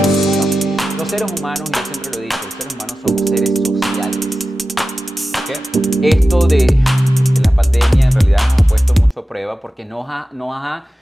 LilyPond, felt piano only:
\new Staff \with { instrumentName = "Felt piano" } { \time 4/4 \key c \dorian \tempo 4 = 158 <g c' ees' g'>1~ | <g c' ees' g'>1 | <g bes d' g'>1~ | <g bes d' g'>2. <g bes d' g'>4 |
<g c' ees' g'>1~ | <g c' ees' g'>1 | }